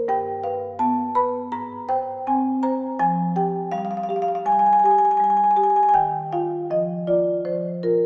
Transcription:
0.08 1.48 G2 loud
0.08 0.43 G5 loud
0.44 1.01 B4 medium
0.44 0.78 F5 loud
0.79 1.37 B3 medium
0.79 1.14 A5 loud
1.15 1.52 B4 medium
1.15 1.51 B5 loud
1.52 2.96 G#2 loud
1.52 1.88 A#5 loud
1.89 2.48 C5 medium
1.89 2.25 G5 loud
2.27 2.86 C4 medium
2.27 2.63 G#5 loud
2.63 3.00 C5 medium
2.63 2.98 A#5 loud
2.99 4.42 F3 loud
2.99 3.34 G#5 loud
3.36 3.94 G4 medium
3.36 3.71 G5 loud
3.72 4.31 G3 medium
3.72 3.78 F5 loud
3.78 3.85 F5 loud
3.85 3.91 F5 loud
3.91 3.97 F5 loud
3.97 4.04 F5 loud
4.04 4.10 F5 loud
4.09 4.69 G4 medium
4.09 4.16 F5 loud
4.16 4.22 F5 loud
4.22 4.28 F5 loud
4.28 4.35 F5 loud
4.35 4.43 F5 loud
4.46 5.06 G3 medium
4.46 4.52 G#5 loud
4.52 4.59 G#5 loud
4.59 4.66 G#5 loud
4.66 4.73 G#5 medium
4.73 4.79 G#5 loud
4.79 4.85 G#5 medium
4.84 5.43 G4 medium
4.84 4.91 G#5 loud
4.91 4.98 G#5 medium
4.98 5.05 G#5 loud
5.05 5.11 G#5 medium
5.11 5.17 G#5 loud
5.17 5.80 G3 medium
5.17 5.24 G#5 loud
5.24 5.30 G#5 loud
5.30 5.37 G#5 loud
5.37 5.44 G#5 loud
5.44 5.51 G#5 loud
5.51 5.57 G#5 loud
5.56 5.95 G4 medium
5.56 5.63 G#5 loud
5.63 5.70 G#5 loud
5.70 5.76 G#5 loud
5.76 5.83 G#5 loud
5.83 5.89 G#5 loud
5.89 5.91 G#5 loud
5.94 7.41 D#3 loud
5.94 6.31 G5 loud
6.33 6.93 F4 medium
6.33 6.69 F5 loud
6.71 7.30 F3 medium
6.71 7.07 D#5 loud
7.07 7.68 F4 medium
7.07 7.43 D5 loud
7.45 8.05 F3 medium
7.45 7.82 C5 medium
7.83 8.05 F4 medium
7.83 8.05 A#4 medium

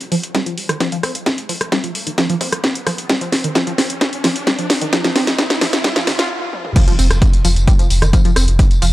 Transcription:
0.00 closed hi-hat medium
0.00 riser medium
0.12 0.15 F3 loud
0.12 open hi-hat loud
0.23 closed hi-hat medium
0.35 0.40 G3 medium
0.35 kick loud
0.35 snare medium
0.35 closed hi-hat medium
0.46 0.54 F3 medium
0.46 closed hi-hat medium
0.58 open hi-hat loud
0.69 0.72 D#3 medium
0.69 cross-stick medium
0.69 closed hi-hat medium
0.80 0.89 F3 loud
0.80 kick loud
0.80 snare medium
0.80 closed hi-hat medium
0.92 0.97 F3 loud
0.92 closed hi-hat medium
1.03 1.12 C4 medium
1.03 cross-stick medium
1.03 open hi-hat loud
1.15 closed hi-hat medium
1.26 kick loud
1.26 snare medium
1.26 closed hi-hat medium
1.38 closed hi-hat medium
1.49 1.52 F3 loud
1.49 open hi-hat loud
1.61 cross-stick medium
1.61 closed hi-hat medium
1.72 1.78 G3 medium
1.72 kick loud
1.72 snare medium
1.72 closed hi-hat medium
1.84 1.92 F3 medium
1.84 closed hi-hat medium
1.95 open hi-hat loud
2.07 2.10 D#3 medium
2.07 closed hi-hat medium
2.18 2.26 F3 loud
2.18 kick loud
2.18 snare medium
2.18 closed hi-hat medium
2.30 2.35 F3 loud
2.30 closed hi-hat medium
2.41 2.49 C4 medium
2.41 kick medium
2.41 open hi-hat loud
2.52 cross-stick medium
2.52 closed hi-hat medium
2.64 kick loud
2.64 snare medium
2.64 closed hi-hat medium
2.75 closed hi-hat medium
2.87 2.90 F3 loud
2.87 cross-stick medium
2.87 open hi-hat loud
2.98 closed hi-hat medium
3.09 3.15 G3 medium
3.09 kick loud
3.09 snare medium
3.09 closed hi-hat medium
3.21 3.29 F3 medium
3.21 closed hi-hat medium
3.32 snare medium
3.32 open hi-hat loud
3.44 3.47 D#3 medium
3.44 closed hi-hat medium
3.55 3.63 F3 loud
3.55 kick loud
3.55 snare medium
3.55 closed hi-hat medium
3.67 3.72 F3 loud
3.67 closed hi-hat medium
3.78 3.86 C4 medium
3.78 snare medium
3.78 open hi-hat loud
3.90 closed hi-hat medium
4.01 kick loud
4.01 snare medium
4.01 closed hi-hat medium
4.13 closed hi-hat medium
4.24 4.27 F3 loud
4.24 snare medium
4.24 open hi-hat loud
4.36 closed hi-hat medium
4.47 4.52 G3 medium
4.47 kick loud
4.47 snare medium
4.47 closed hi-hat medium
4.59 4.66 F3 medium
4.59 closed hi-hat medium
4.70 snare medium
4.70 open hi-hat loud
4.81 4.85 D#3 medium
4.81 closed hi-hat medium
4.93 5.01 F3 loud
4.93 kick loud
4.93 snare medium
4.93 closed hi-hat medium
5.04 5.10 F3 loud
5.04 snare medium
5.04 closed hi-hat medium
5.16 5.24 C4 medium
5.16 snare medium
5.16 open hi-hat loud
5.27 snare medium
5.27 closed hi-hat medium
5.38 kick loud
5.38 snare loud
5.38 closed hi-hat medium
5.50 snare medium
5.50 closed hi-hat medium
5.61 5.65 F3 loud
5.61 snare loud
5.61 open hi-hat loud
5.73 snare medium
5.73 closed hi-hat medium
5.84 5.90 G3 medium
5.84 kick loud
5.84 snare loud
5.84 closed hi-hat medium
5.96 6.04 F3 medium
5.96 snare medium
5.96 closed hi-hat medium
6.07 6.10 D#3 medium
6.07 kick medium
6.07 snare loud
6.07 open hi-hat loud
6.19 6.27 F4 loud
6.19 snare medium
6.19 closed hi-hat medium
6.53 high tom medium
6.65 mid tom medium
6.76 6.84 F3 loud
6.76 kick loud
6.76 closed hi-hat medium
6.76 crash loud
6.76 tambourine soft
6.76 impact medium
6.88 6.93 F3 loud
6.88 closed hi-hat medium
6.88 tambourine soft
6.99 7.10 F1 loud
6.99 7.07 C4 medium
6.99 open hi-hat loud
6.99 tambourine medium
7.10 7.21 F1 medium
7.10 cross-stick medium
7.10 closed hi-hat medium
7.10 tambourine soft
7.22 kick loud
7.22 closed hi-hat medium
7.22 tambourine soft
7.33 closed hi-hat medium
7.33 tambourine soft
7.45 7.56 F1 loud
7.45 7.48 F3 loud
7.45 open hi-hat loud
7.45 tambourine medium
7.56 7.67 F1 medium
7.56 closed hi-hat medium
7.56 tambourine soft
7.67 7.73 G3 medium
7.67 kick loud
7.67 closed hi-hat medium
7.67 tambourine soft
7.79 7.87 F3 medium
7.79 closed hi-hat medium
7.79 tambourine soft
7.90 8.01 F1 loud
7.90 open hi-hat loud
7.90 tambourine medium
8.02 8.13 F1 medium
8.02 8.05 D#3 medium
8.02 cross-stick medium
8.02 closed hi-hat medium
8.02 tambourine soft
8.13 8.21 F3 loud
8.13 kick loud
8.13 closed hi-hat medium
8.13 tambourine soft
8.25 8.30 F3 loud
8.25 closed hi-hat medium
8.25 tambourine soft
8.36 8.47 F1 loud
8.36 8.44 C4 medium
8.36 cross-stick medium
8.36 open hi-hat loud
8.36 tambourine medium
8.48 8.59 F1 medium
8.48 closed hi-hat medium
8.48 tambourine soft
8.59 kick loud
8.59 closed hi-hat medium
8.59 tambourine soft
8.71 closed hi-hat medium
8.71 tambourine soft
8.82 8.92 F1 loud
8.82 8.85 F3 loud
8.82 open hi-hat loud
8.82 tambourine medium

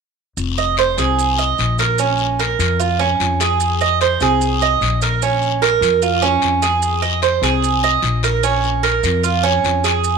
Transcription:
0.37 0.94 F1 medium
0.37 long guiro medium
0.37 maracas medium
0.58 0.77 D#5 medium
0.58 maracas soft
0.77 0.98 C5 medium
0.77 short guiro medium
0.77 maracas soft
0.98 1.54 C2 medium
0.98 1.37 G#4 medium
0.98 short guiro medium
0.98 maracas medium
1.19 long guiro medium
1.19 maracas medium
1.39 1.78 D#5 medium
1.39 maracas soft
1.58 2.53 A#1 medium
1.58 short guiro medium
1.58 maracas soft
1.78 1.99 A#4 medium
1.78 short guiro medium
1.78 maracas medium
1.98 2.38 C#4 medium
1.98 long guiro medium
1.98 maracas medium
2.18 maracas soft
2.39 2.78 A#4 medium
2.39 short guiro medium
2.39 maracas soft
2.59 3.16 F2 loud
2.59 short guiro medium
2.59 maracas medium
2.80 2.99 F4 medium
2.80 long guiro medium
2.80 maracas medium
2.99 3.39 C#4 medium
2.99 maracas soft
3.20 4.15 F2 medium
3.20 short guiro medium
3.20 maracas soft
3.40 3.79 G#4 medium
3.40 short guiro medium
3.40 maracas medium
3.60 long guiro medium
3.60 maracas medium
3.80 4.00 D#5 medium
3.80 maracas soft
4.01 4.21 C5 medium
4.01 short guiro medium
4.01 maracas soft
4.20 4.77 C2 medium
4.20 4.61 G#4 medium
4.20 short guiro medium
4.20 maracas medium
4.41 long guiro medium
4.41 maracas medium
4.61 5.01 D#5 medium
4.61 maracas soft
4.81 5.76 A#1 medium
4.81 short guiro medium
4.81 maracas soft
5.02 5.22 A#4 medium
5.02 short guiro medium
5.02 maracas medium
5.22 5.61 C#4 medium
5.22 long guiro medium
5.22 maracas medium
5.42 maracas soft
5.62 6.01 A#4 medium
5.62 short guiro medium
5.62 maracas soft
5.81 6.38 F2 loud
5.81 short guiro medium
5.81 maracas medium
6.02 6.22 F4 medium
6.02 long guiro medium
6.02 maracas medium
6.22 6.61 C#4 medium
6.22 maracas soft
6.42 7.37 F2 medium
6.42 short guiro medium
6.42 maracas soft
6.62 7.02 G#4 medium
6.62 short guiro medium
6.62 maracas medium
6.82 long guiro medium
6.82 maracas medium
7.02 7.22 D#5 medium
7.02 maracas soft
7.22 7.42 C5 medium
7.22 short guiro medium
7.22 maracas soft
7.42 7.99 C2 medium
7.42 7.82 G#4 medium
7.42 short guiro medium
7.42 maracas medium
7.62 long guiro medium
7.62 maracas medium
7.84 8.23 D#5 medium
7.84 maracas soft
8.02 8.98 A#1 medium
8.02 short guiro medium
8.02 maracas soft
8.23 8.43 A#4 medium
8.23 short guiro medium
8.23 maracas medium
8.43 8.83 C#4 medium
8.43 long guiro medium
8.43 maracas medium
8.64 maracas soft
8.83 9.23 A#4 medium
8.83 short guiro medium
8.83 maracas soft
9.03 9.60 F2 loud
9.03 short guiro medium
9.03 maracas medium
9.23 9.43 F4 soft
9.23 long guiro medium
9.23 maracas medium
9.43 9.83 C#4 medium
9.43 maracas soft
9.63 10.17 F2 medium
9.63 short guiro medium
9.63 maracas soft
9.84 10.17 G#4 medium
9.84 short guiro medium
9.84 maracas medium
10.04 long guiro medium
10.04 maracas medium

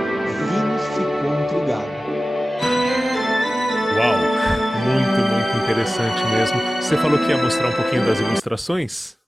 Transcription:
0.00 0.43 E1 medium
0.00 0.37 E2 medium
0.00 0.43 E2 medium
0.00 0.41 G2 medium
0.00 0.44 E3 medium
0.00 0.26 G3 medium
0.00 0.39 G3 medium
0.00 0.43 A3 soft
0.00 2.37 A3 medium
0.00 0.36 C4 medium
0.00 0.43 C4 soft
0.00 0.45 C4 soft
0.00 0.41 E4 medium
0.00 0.43 E4 soft
0.00 0.41 G4 medium
0.00 0.12 A4 medium
0.00 0.37 B4 soft
0.00 0.45 B4 medium
0.00 0.45 E5 medium
0.00 1.49 A5 medium
0.00 0.44 B5 medium
0.13 0.95 A4 soft
0.39 0.93 D2 medium
0.39 2.37 D2 medium
0.39 1.51 A2 medium
0.39 0.93 D3 medium
0.39 2.65 D3 medium
0.39 1.51 A3 medium
0.39 2.41 D4 medium
0.39 2.37 F#4 medium
0.39 1.51 A4 medium
0.68 3.15 D4 soft
0.95 1.47 A3 soft
0.95 1.47 D4 soft
0.95 1.47 F#4 soft
0.95 2.34 A4 medium
1.23 2.06 D5 soft
1.50 2.05 D2 medium
1.50 2.05 D3 soft
1.50 2.66 A5 medium
1.79 2.66 F#5 soft
2.07 2.58 A3 soft
2.07 2.58 D4 soft
2.07 2.58 F#4 soft
2.07 3.95 D5 soft
2.35 2.66 A4 soft
2.61 4.72 E2 medium
2.61 3.57 E2 medium
2.61 6.52 E3 medium
2.61 2.87 B3 medium
2.61 2.87 B3 loud
2.61 2.87 B4 medium
2.61 2.90 B4 medium
2.61 2.89 B5 medium
2.61 2.87 B6 loud
2.61 concert bass drum medium
2.61 crash medium
2.88 5.81 B3 medium
2.88 3.32 B3 medium
2.88 3.16 C4 medium
2.88 3.17 C5 medium
2.88 3.16 C5 medium
2.88 3.16 C6 medium
2.88 3.15 C7 loud
3.15 3.59 B2 medium
3.15 3.42 A3 medium
3.15 3.43 A3 medium
3.15 3.68 D4 medium
3.15 4.21 D4 medium
3.15 3.43 A4 medium
3.15 4.22 B4 medium
3.15 3.45 A5 medium
3.15 3.42 A6 loud
3.40 3.68 B3 medium
3.40 3.70 B3 medium
3.40 3.71 B4 medium
3.40 5.28 B4 medium
3.40 3.70 B4 medium
3.40 3.70 B5 medium
3.40 3.70 B6 loud
3.45 3.87 D4 medium
3.68 4.65 E2 medium
3.68 4.74 A3 medium
3.68 5.55 D4 medium
3.68 4.76 A4 medium
3.68 4.77 A4 loud
3.68 4.14 B4 medium
3.68 4.79 A5 medium
3.68 4.77 A6 loud
3.96 4.40 B3 soft
3.96 4.49 D5 medium
4.22 4.66 D4 medium
4.22 5.28 D4 medium
4.22 5.28 B4 medium
4.22 4.75 B5 medium
4.50 4.92 B3 medium
4.50 5.02 D5 medium
4.75 5.71 E2 medium
4.75 5.19 B2 medium
4.75 5.83 G3 medium
4.75 5.87 G4 medium
4.75 5.83 G4 medium
4.75 5.85 E5 medium
4.75 5.85 G5 medium
4.75 6.94 B5 medium
4.75 5.83 G6 loud
5.02 5.45 B3 medium
5.02 6.94 D5 medium
5.29 5.72 B2 medium
5.29 6.35 D4 medium
5.29 6.94 B4 medium
5.29 6.34 B4 medium
5.54 5.98 D4 medium
5.54 6.09 D4 medium
5.82 6.77 E2 medium
5.82 6.89 F#3 medium
5.82 6.35 B3 medium
5.82 6.90 F#4 medium
5.82 6.91 F#4 medium
5.82 6.25 B4 medium
5.82 6.89 D5 medium
5.82 6.90 F#5 medium
5.82 6.89 F#6 loud
6.08 6.51 B3 soft
6.08 6.62 D4 medium
6.35 6.94 B3 medium
6.35 6.78 D4 medium
6.35 6.89 D4 medium
6.35 6.89 B4 medium
6.61 6.89 B3 medium
6.61 6.94 D4 medium
6.88 8.40 E2 medium
6.88 7.85 E2 medium
6.88 7.94 E3 medium
6.88 8.40 E3 medium
6.88 7.42 C4 medium
6.88 7.95 E4 medium
6.88 8.00 E4 medium
6.88 7.42 A4 medium
6.88 7.98 C5 medium
6.88 7.99 E5 medium
6.88 7.97 E6 loud
7.14 7.58 A3 medium
7.14 8.40 A3 medium
7.42 7.85 E3 medium
7.42 8.40 C4 medium
7.42 8.40 E4 medium
7.42 8.40 A4 medium
7.68 8.40 C4 medium
7.68 8.12 E4 medium
7.95 8.40 E2 medium
7.95 8.40 G3 medium
7.95 8.39 C4 medium
7.95 8.40 G4 medium
7.95 8.40 A4 medium
7.95 8.40 B4 medium
7.95 8.40 G5 medium
7.95 8.40 G6 loud
8.23 8.40 A3 medium
8.23 8.40 E5 medium

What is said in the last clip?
Vini ficou intrigado. Uau, muito, muito interessante mesmo. Você falou que ia mostrar um pouquinho das ilustrações?